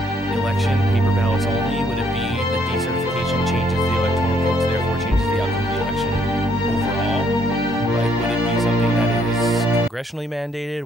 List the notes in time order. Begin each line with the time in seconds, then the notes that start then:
Already playing: G1 G2 A#3 D4 G4 G5
0.30 A#3 A#4 A#5
0.65 D4 G4 G5
0.99 A#3 A#4 A#5
1.34 D4 G4 G5
1.68 A#3 A#4 A#5
2.02 D4 G4 G5
2.36 F1 F2 A3 C4 A4 C5 C6
2.70 F4 A4 A5
3.06 A4 C5 C6
3.40 F4 A4 A5
3.74 A4 C5 C6
4.09 F4 A4 A5
4.43 A4 C5 C6
4.77 F4 A4 A5
5.12 G1 G2 A#3 D4 A#4 A#5, taiko
5.46 D4 G4 G5
5.80 A#3 A#4 A#5
6.14 D4 G4 G5, taiko
6.49 A#3 A#4 A#5
6.83 D4 G4 G5
7.18 A#3 A#4 A#5
7.52 D4 G4 G5
7.87 A#1 A#2 F4 A#4 D5
8.22 D4 D5 F5
8.56 F4 A#4 D5
8.90 D4 D5 F5
9.24 F4 A#4 D5
9.58 D4 D5 F5